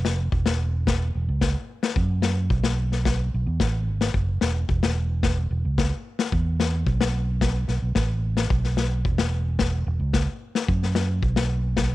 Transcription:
0.00 0.29 F1 medium
0.05 snare medium
0.32 1.10 E1 medium
0.32 kick medium
0.46 snare medium
0.87 kick medium
0.87 snare medium
1.15 1.28 E1 medium
1.29 1.54 C#2 medium
1.41 kick medium
1.41 snare medium
1.83 snare medium
1.96 2.48 F#2 medium
1.96 kick medium
2.22 snare medium
2.50 3.29 B1 medium
2.50 kick medium
2.64 snare medium
2.92 snare soft
3.05 kick medium
3.05 snare medium
3.34 3.46 B1 medium
3.46 3.59 E2 medium
3.60 3.86 A1 medium
3.60 kick medium
3.60 snare medium
3.87 4.12 G#1 medium
4.01 snare medium
4.14 4.39 F#1 medium
4.14 kick medium
4.41 4.66 E1 medium
4.41 snare medium
4.69 5.47 E1 medium
4.69 kick medium
4.83 snare medium
5.23 kick medium
5.23 snare medium
5.51 5.64 E1 medium
5.65 5.91 C#2 medium
5.78 kick medium
5.78 snare medium
6.19 snare medium
6.32 6.84 E2 medium
6.32 kick medium
6.60 snare medium
6.86 7.65 B1 medium
6.86 kick medium
7.01 snare medium
7.41 kick medium
7.41 snare medium
7.68 7.82 B1 medium
7.68 snare soft
7.82 7.95 B1 medium
7.95 8.47 A1 medium
7.95 kick medium
7.95 snare medium
8.37 snare medium
8.50 9.02 B1 medium
8.50 kick medium
8.64 snare soft
8.77 snare medium
9.05 9.83 E1 medium
9.05 kick medium
9.18 snare medium
9.59 kick medium
9.59 snare medium
9.87 9.99 E1 medium
10.00 10.26 C#2 medium
10.13 kick medium
10.13 snare medium
10.55 snare medium
10.68 11.20 F#2 medium
10.68 kick medium
10.83 snare soft
10.95 snare medium
11.23 11.94 B1 medium
11.23 kick medium
11.36 snare medium
11.77 kick medium
11.77 snare medium

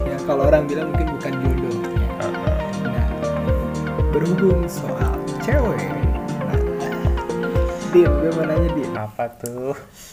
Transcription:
0.00 0.18 F3 medium
0.00 0.43 F3 medium
0.00 1.25 A#3 medium
0.00 0.05 C4 medium
0.00 0.30 F4 medium
0.00 0.44 G#4 medium
0.00 0.46 G#4 medium
0.00 0.45 D5 medium
0.05 0.17 C4 medium
0.05 0.17 F4 loud
0.18 0.30 F3 medium
0.18 closed hi-hat medium
0.30 0.38 C4 loud
0.30 0.42 F4 medium
0.41 0.55 F3 medium
0.41 4.51 G3 medium
0.41 0.95 C5 medium
0.41 0.51 F5 medium
0.41 kick medium
0.53 5.26 C4 medium
0.53 0.68 C4 medium
0.53 5.31 F4 medium
0.57 0.68 F4 medium
0.68 0.76 F3 medium
0.68 closed hi-hat medium
0.81 0.93 F4 medium
0.81 0.93 F5 medium
0.94 1.06 F3 medium
0.94 1.42 F5 medium
0.94 kick loud
1.06 1.19 A#4 medium
1.06 1.12 A#4 loud
1.06 5.31 A#4 medium
1.18 1.31 F3 medium
1.18 closed hi-hat medium
1.31 1.44 C4 medium
1.31 1.40 F5 medium
1.44 1.57 F3 medium
1.44 1.50 F4 medium
1.44 kick loud
1.57 1.70 F4 medium
1.57 1.69 F4 loud
1.70 1.77 F3 medium
1.70 closed hi-hat medium
1.83 1.91 C4 medium
1.83 1.95 A#4 medium
1.96 2.08 F3 medium
1.96 2.04 F5 medium
1.96 kick medium
2.09 2.21 C4 medium
2.09 2.20 F4 medium
2.21 2.33 F3 medium
2.21 closed hi-hat medium
2.34 2.46 F4 medium
2.34 2.45 F5 medium
2.46 4.50 D#2 medium
2.46 2.59 D#3 medium
2.46 3.26 D#5 loud
2.46 kick loud
2.60 2.72 G3 medium
2.60 2.64 A#4 loud
2.72 2.79 D#3 medium
2.72 closed hi-hat medium
2.85 2.97 A#3 medium
2.85 2.92 F5 medium
2.98 3.10 D#3 medium
2.98 3.02 F4 medium
2.98 kick loud
3.10 3.23 D#4 medium
3.10 3.22 F4 medium
3.22 3.35 D#3 medium
3.22 3.49 D5 medium
3.22 closed hi-hat medium
3.36 3.48 G3 medium
3.36 3.43 C4 loud
3.47 3.61 D#3 medium
3.47 4.00 C5 medium
3.47 3.56 F5 medium
3.47 kick loud
3.62 3.74 A#3 medium
3.62 3.73 F4 medium
3.74 3.82 D#3 medium
3.74 closed hi-hat medium
3.87 3.99 D#4 medium
3.87 3.98 F5 medium
3.98 4.12 D#3 medium
3.98 4.51 A#4 medium
3.98 kick loud
4.11 4.24 G3 medium
4.11 4.17 A#4 medium
4.24 4.37 D#3 medium
4.24 closed hi-hat medium
4.37 4.50 A#3 medium
4.37 4.45 F5 medium
4.50 6.54 C3 medium
4.50 4.62 D3 medium
4.50 4.55 F4 medium
4.50 5.03 C5 medium
4.50 kick loud
4.54 8.57 F3 medium
4.63 4.75 G3 medium
4.63 4.74 F4 loud
4.76 4.83 D3 medium
4.76 closed hi-hat medium
4.88 8.96 A#3 medium
4.88 5.01 C4 medium
4.88 4.96 C4 medium
5.01 5.14 D3 medium
5.01 5.48 G4 medium
5.01 5.09 F5 medium
5.01 kick loud
5.05 6.54 G4 medium
5.13 5.26 D4 medium
5.13 5.25 F4 medium
5.26 5.39 D3 medium
5.26 closed hi-hat medium
5.39 5.51 G3 medium
5.39 5.51 F5 medium
5.52 5.64 D3 loud
5.52 kick loud
5.64 5.77 C4 medium
5.64 5.69 A#4 medium
5.77 5.84 D3 medium
5.77 5.82 F4 medium
5.77 closed hi-hat medium
5.90 6.02 D4 medium
5.90 5.98 F5 medium
6.03 6.15 D3 medium
6.03 6.14 F3 medium
6.03 kick loud
6.16 6.28 G3 medium
6.16 6.27 F4 medium
6.28 6.41 D3 medium
6.28 closed hi-hat medium
6.41 6.53 C4 medium
6.41 6.48 C5 medium
6.53 6.66 F3 medium
6.53 7.32 G#4 medium
6.53 6.61 F5 medium
6.53 kick medium
6.67 6.79 C4 medium
6.67 6.78 F4 medium
6.79 6.86 F3 medium
6.79 closed hi-hat medium
6.92 7.04 F4 medium
6.92 7.03 F5 medium
7.04 7.16 F3 medium
7.04 kick loud
7.17 7.29 G#4 medium
7.17 7.22 A#4 loud
7.29 7.42 F3 medium
7.29 7.56 A#4 medium
7.29 closed hi-hat medium
7.37 8.57 G#4 medium
7.43 7.55 C4 medium
7.43 7.50 F5 medium
7.55 7.67 F3 loud
7.55 7.60 F4 medium
7.55 8.08 C5 medium
7.55 kick loud
7.68 7.80 F4 medium
7.68 7.79 F4 loud
7.80 7.93 G#3 medium
7.80 closed hi-hat medium
7.93 8.01 C4 loud
7.93 8.06 G#4 medium
8.05 8.19 F3 medium
8.05 8.58 D5 medium
8.05 8.13 F5 medium
8.05 kick loud
8.18 8.31 C4 medium
8.18 8.30 F4 medium
8.31 8.44 F3 medium
8.31 closed hi-hat medium
8.44 8.56 F4 medium
8.44 8.55 F5 medium
8.56 8.69 F3 medium
8.56 8.96 G3 medium
8.56 8.96 C5 medium
8.56 kick medium
8.65 8.96 C4 medium
8.69 8.82 C4 medium
8.69 8.74 A#4 loud
8.69 8.96 A#4 medium
8.82 8.90 F3 medium
8.82 closed hi-hat medium
8.93 8.96 F4 medium

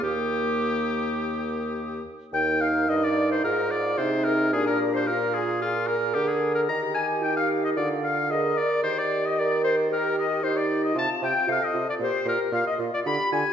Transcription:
0.02 2.01 D#2 medium
0.02 2.02 A#3 medium
0.02 2.05 G4 medium
0.02 2.02 G4 medium
0.02 2.02 D#6 medium
2.32 2.89 D#2 medium
2.32 3.46 D#4 medium
2.32 3.46 A#4 medium
2.32 2.38 G5 medium
2.32 2.62 G5 loud
2.61 2.67 F5 medium
2.61 2.90 F5 medium
2.88 3.43 G2 medium
2.88 3.06 D#5 medium
2.88 2.95 D#5 medium
3.03 3.31 D5 medium
3.30 3.43 C5 medium
3.30 3.44 C5 medium
3.44 3.97 G#2 medium
3.44 3.97 F4 medium
3.44 3.98 G#4 medium
3.44 3.72 A#4 medium
3.44 3.73 A#4 medium
3.71 3.98 D5 medium
3.71 3.99 D5 medium
3.97 4.54 C3 medium
3.97 4.55 D#4 medium
3.97 4.53 G#4 medium
3.97 4.26 C5 medium
3.97 4.04 C5 medium
4.24 4.52 A#4 medium
4.24 4.32 A#4 medium
4.52 6.17 A#2 medium
4.52 5.10 D4 medium
4.52 5.08 G4 medium
4.52 4.66 G#4 medium
4.52 4.69 G#4 medium
4.67 4.79 A#4 medium
4.67 4.95 A#4 medium
4.93 5.07 C5 medium
4.93 5.09 C5 medium
5.07 5.63 F4 medium
5.07 5.64 F4 medium
5.07 5.35 A#4 medium
5.07 5.34 A#4 medium
5.34 5.61 G#4 medium
5.34 5.42 G#4 medium
5.61 5.89 F4 medium
5.61 5.68 F4 medium
5.61 6.17 G#4 medium
5.61 6.17 A#4 medium
5.87 6.15 A#4 medium
5.87 5.95 A#4 medium
6.14 6.69 D3 medium
6.14 6.29 G4 medium
6.14 6.28 G4 medium
6.14 6.69 G#4 medium
6.14 6.68 A#4 medium
6.27 6.54 G#4 medium
6.27 6.57 G#4 medium
6.55 6.61 A#4 medium
6.55 6.71 A#4 medium
6.68 7.75 D#3 medium
6.68 7.24 G4 medium
6.68 7.78 G4 medium
6.68 6.81 A#5 medium
6.68 6.96 A#5 medium
6.94 7.07 G#5 medium
6.94 7.24 G#5 medium
7.23 7.79 D#4 medium
7.23 7.36 G5 medium
7.23 7.35 G5 medium
7.36 7.65 F5 medium
7.36 7.49 F5 medium
7.63 7.77 D#5 medium
7.63 7.70 D#5 medium
7.76 8.55 D3 medium
7.76 8.29 F4 medium
7.76 8.32 A#4 medium
7.76 7.89 D5 medium
7.76 8.05 D5 medium
8.04 8.32 F5 medium
8.30 8.65 G#4 medium
8.30 9.08 A#4 medium
8.30 8.59 D#5 medium
8.30 8.60 D#5 medium
8.58 8.83 D5 medium
8.58 8.84 D5 medium
8.83 10.92 D#3 medium
8.83 9.86 G4 medium
8.83 9.00 C5 medium
8.83 8.97 C5 medium
8.98 9.23 D5 medium
8.98 9.27 D5 medium
9.26 9.40 D#5 medium
9.26 9.41 D#5 medium
9.38 9.87 A#4 medium
9.38 9.63 D5 medium
9.63 9.69 C5 medium
9.63 9.76 C5 medium
9.90 10.41 G4 medium
9.90 10.42 G4 medium
9.90 10.16 A#4 medium
9.90 10.17 A#4 medium
10.17 10.45 D#5 medium
10.43 10.97 D#4 medium
10.43 10.93 G4 medium
10.43 10.56 C5 medium
10.43 10.58 C5 medium
10.57 10.84 D5 medium
10.57 10.83 D5 medium
10.82 10.95 D#5 medium
10.82 10.96 D#5 medium
10.94 11.08 C3 medium
10.94 11.06 F4 medium
10.94 11.51 F4 medium
10.94 11.24 A5 medium
10.99 11.10 A5 medium
11.21 11.34 C3 medium
11.21 11.33 F4 medium
11.21 11.50 G5 medium
11.21 11.49 G5 medium
11.47 11.60 C3 medium
11.47 11.59 F4 medium
11.47 12.03 A4 medium
11.47 11.60 F5 medium
11.52 11.66 F5 medium
11.60 11.66 D#5 medium
11.60 11.88 D#5 medium
11.73 11.86 C3 medium
11.73 11.85 F4 medium
11.87 11.92 D5 medium
11.87 11.95 D5 medium
11.98 12.11 A#2 medium
11.98 12.11 F4 medium
11.98 12.52 G4 medium
11.98 12.29 C5 medium
12.03 12.27 C5 medium
12.25 12.37 A#2 medium
12.25 12.38 F4 medium
12.25 12.53 A#4 medium
12.25 12.40 A#4 medium
12.52 12.64 A#2 medium
12.52 12.64 F4 medium
12.52 13.04 F4 medium
12.52 12.59 F5 medium
12.52 12.66 F5 medium
12.67 12.78 D#5 medium
12.67 12.74 D#5 medium
12.79 12.91 A#2 medium
12.79 12.91 F4 medium
12.93 13.08 D5 medium
12.93 13.00 D5 medium
13.05 13.17 D3 medium
13.05 13.17 F4 medium
13.05 13.53 G4 medium
13.05 13.32 B5 medium
13.31 13.44 D3 medium
13.31 13.43 F4 medium
13.31 13.53 G#5 medium
13.31 13.39 G#5 medium

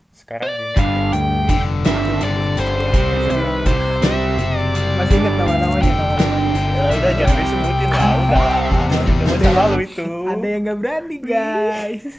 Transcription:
0.43 0.79 D5 medium
0.77 1.11 G1 medium
0.77 1.11 G2 medium
0.77 1.11 D3 medium
0.77 1.11 G3 medium
0.77 1.13 F5 medium
0.77 kick loud
0.77 closed hi-hat medium
1.13 1.47 D2 medium
1.13 1.46 G2 medium
1.13 1.46 D3 medium
1.13 1.49 G5 medium
1.13 closed hi-hat medium
1.49 1.83 F1 medium
1.49 1.82 G2 medium
1.49 1.82 D3 medium
1.49 1.60 G5 medium
1.49 kick medium
1.49 closed hi-hat medium
1.84 2.20 G1 medium
1.84 2.19 G2 medium
1.84 2.20 D3 medium
1.84 2.20 G3 medium
1.84 4.02 C4 medium
1.84 2.23 E5 medium
1.84 snare loud
1.84 closed hi-hat medium
2.21 2.56 G1 medium
2.21 2.54 G2 medium
2.21 2.54 D3 medium
2.21 2.59 D5 medium
2.21 closed hi-hat medium
2.57 2.92 G1 medium
2.57 4.74 G3 medium
2.57 3.30 C5 medium
2.57 closed hi-hat medium
2.93 3.28 C2 medium
2.93 3.28 C3 medium
2.93 3.28 G3 medium
2.93 3.28 C4 medium
2.93 kick medium
2.93 closed hi-hat medium
3.29 3.64 C2 medium
3.29 3.63 C3 soft
3.29 3.63 G3 medium
3.29 3.67 B4 medium
3.29 closed hi-hat medium
3.65 4.00 C2 medium
3.65 3.99 C3 medium
3.65 3.99 G3 medium
3.65 4.04 C5 medium
3.65 kick medium
3.65 closed hi-hat medium
4.01 4.36 C2 medium
4.01 4.36 C3 medium
4.01 4.36 G3 medium
4.01 4.36 C4 medium
4.01 4.59 E5 medium
4.01 snare loud
4.01 closed hi-hat medium
4.37 5.06 F#1 medium
4.37 4.71 C3 medium
4.37 4.71 G3 medium
4.37 closed hi-hat medium
4.59 4.77 D5 medium
4.75 6.91 G3 medium
4.75 5.50 D5 medium
4.75 closed hi-hat medium
5.10 5.45 G1 medium
5.10 5.44 G2 medium
5.10 5.45 D3 medium
5.10 5.45 G3 medium
5.10 kick loud
5.10 closed hi-hat medium
5.46 5.81 D2 medium
5.46 5.79 G2 medium
5.46 5.80 D3 medium
5.46 5.81 F5 medium
5.46 closed hi-hat medium
5.82 6.17 F1 medium
5.82 6.15 G2 medium
5.82 6.16 D3 medium
5.82 6.17 G5 medium
5.82 kick medium
5.82 closed hi-hat soft
6.18 6.53 G1 medium
6.18 6.53 G2 medium
6.18 6.53 D3 medium
6.18 6.54 G3 medium
6.18 7.27 C4 medium
6.18 6.90 G5 loud
6.18 snare loud
6.18 closed hi-hat medium
6.54 6.89 G1 medium
6.54 6.88 G2 medium
6.54 6.88 D3 medium
6.54 closed hi-hat medium
6.90 7.25 B1 medium
6.90 9.07 G3 medium
6.90 7.25 E5 medium
6.90 closed hi-hat medium
7.26 7.62 C2 loud
7.26 7.61 C3 medium
7.26 7.62 G3 medium
7.26 7.62 C4 medium
7.26 8.67 G5 medium
7.26 kick medium
7.26 closed hi-hat medium
7.63 7.97 C2 medium
7.63 7.96 C3 medium
7.63 7.96 G3 medium
7.63 closed hi-hat medium
7.99 8.34 C2 medium
7.99 8.32 C3 medium
7.99 8.32 G3 medium
7.99 closed hi-hat medium
8.35 8.70 C2 medium
8.35 8.70 C3 medium
8.35 8.70 G3 medium
8.35 8.71 C4 medium
8.35 kick medium
8.71 9.40 E2 medium
8.71 9.05 C3 medium
8.71 9.05 G3 medium
8.71 kick medium
8.91 snare medium
9.07 9.42 G3 medium
9.07 kick medium
9.27 snare medium
9.43 9.78 G1 medium
9.43 9.73 G2 medium
9.43 9.73 D3 medium
9.43 9.73 G3 medium
9.43 9.73 B3 medium
9.43 9.74 D4 medium
9.43 9.74 G4 medium
9.43 kick medium
9.43 crash medium

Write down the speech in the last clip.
Sekarang belum ada. euy. Aduh, sayang ya, sayang. Masih inget nama-namanya, nama-namanya. Ya udah Dikit-dikit jangan lah. disebutin lah, udah lah. Udah masa yang- lalu itu. Ada yang nggak berani, guys.